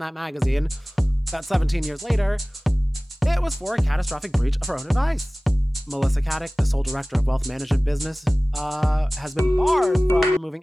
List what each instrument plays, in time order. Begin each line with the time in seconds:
0.42 kick, shaker
0.71 shaker
0.86 shaker
0.98 kick, shaker
1.27 shaker
1.42 shaker
1.54 kick, shaker
1.83 shaker
1.99 shaker
2.10 kick, shaker
2.39 shaker
2.55 shaker
2.66 kick, shaker
2.95 shaker
3.10 shaker
3.22 kick, shaker
3.51 shaker
3.66 shaker
3.78 kick, shaker
4.07 shaker
4.22 shaker
4.34 kick, shaker
4.63 shaker
4.78 shaker
4.90 kick, shaker
5.19 shaker
5.34 shaker
5.46 kick, shaker
5.75 shaker
5.90 shaker
6.03 kick, shaker
6.31 shaker
6.47 shaker
6.59 kick, shaker
6.87 shaker
7.03 shaker
7.15 kick, shaker
7.43 shaker
7.59 shaker
7.71 kick, shaker
8.00 shaker
8.15 shaker
8.27 kick, shaker
8.56 shaker
8.71 shaker
8.83 kick, shaker
9.11 shaker
9.27 shaker
9.39 kalimba F#4, kick, shaker
9.67 shaker
9.83 shaker
9.95 kick, shaker
10.10 kalimba F#4
10.23 kalimba F#4, finger snap, shaker